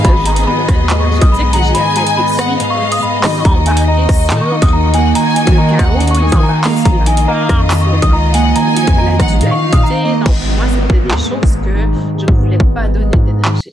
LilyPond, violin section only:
\new Staff \with { instrumentName = "Violin section" } { \time 4/4 \key aes \dorian \tempo 4 = 141 r2. r8 ges''8 | aes''4. ges''8 f''4. ees''8 | r2. r8 ges''8 | aes''4. ges''4 aes''4 f''8 |
r2. r8 ges''8 | aes''4. ges''8 f''4. ees''8 | r1 | r1 | }